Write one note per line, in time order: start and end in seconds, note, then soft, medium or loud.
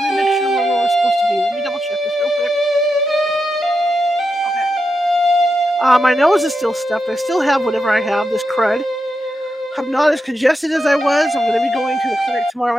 0.08 0.54 G4 medium
0.08 0.58 G5 medium
0.58 1.55 F5 medium
1.56 3.05 D5 medium
3.10 3.63 D#5 medium
3.62 4.18 F5 medium
4.18 4.75 G5 soft
4.77 5.92 F5 medium
5.93 6.54 D5 soft
6.54 10.01 C5 soft
10.75 10.99 D#5 soft
11.01 11.26 G5 soft
11.24 11.76 F5 medium
11.75 12.28 G5 soft
12.28 12.50 F5 medium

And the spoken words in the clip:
me make sure where we're supposed to be. Let me double check this real quick. Okay. Uh, my nose is still stuffed. I still have whatever I have, this crud. I'm not as congested as I was. I'm going to be going to the clinic tomorrow